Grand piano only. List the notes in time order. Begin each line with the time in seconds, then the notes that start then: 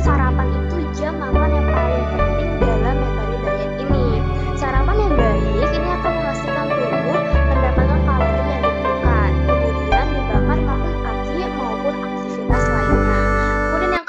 0.05 D3 G3 B3 B4
1.32 D3 F#3 A3 D5
1.68 D#5
1.77 E5
2.19 D5
2.61 D3 G3 B3 B4
3.47 D5
3.89 D3 F#3 G#3 C#4
5.10 D5
5.17 C#3 E3 A3 C#5
5.62 D5
6.05 E5
6.48 C#5
6.70 D5
6.91 E3 A3 C#4 E5
7.14 D5
7.35 C#5
7.55 C5
7.76 E3 G3 C4
8.21 E5
8.63 D5
8.85 C5
9.03 E3 F#3 C4
9.49 D5
9.92 G5
10.33 D3 G3 B3
12.49 D3 G3 B3
12.89 G2 D4 G4
12.94 B4